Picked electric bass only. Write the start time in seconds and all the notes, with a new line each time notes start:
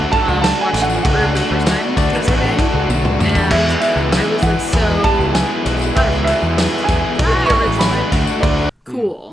0.28 C#2
0.73 A1
1.05 C#2
1.51 D2
1.97 D2
2.28 A1
2.74 C#2
2.89 B1
3.04 C#2
3.19 D2
3.35 E2
3.51 E2
3.96 C#2
4.43 E3
4.73 E2
5.19 C#2
5.66 B1
5.96 C#2
6.43 E2
6.88 E2
7.19 B1
7.66 A1
8.12 D2
8.43 D2